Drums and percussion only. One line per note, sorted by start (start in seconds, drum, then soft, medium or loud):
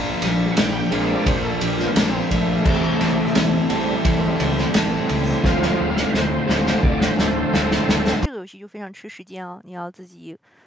0.22 snare soft
0.22 ride medium
0.57 snare loud
0.57 ride loud
0.92 ride medium
1.26 kick loud
1.26 ride loud
1.61 ride medium
1.79 snare soft
1.96 snare loud
1.96 ride loud
2.31 kick medium
2.31 ride medium
2.65 kick loud
2.65 crash medium
3.01 snare soft
3.01 ride medium
3.35 snare loud
3.35 ride loud
3.70 ride medium
4.05 kick loud
4.05 ride medium
4.40 ride medium
4.58 snare soft
4.74 snare loud
4.74 ride loud
5.09 ride medium
5.44 kick loud
5.44 snare medium
5.62 snare medium
5.97 snare medium
6.14 snare medium
6.49 snare medium
6.66 snare medium
6.83 kick loud
7.01 snare medium
7.19 snare medium
7.54 snare medium
7.71 snare medium
7.89 snare loud
8.07 snare medium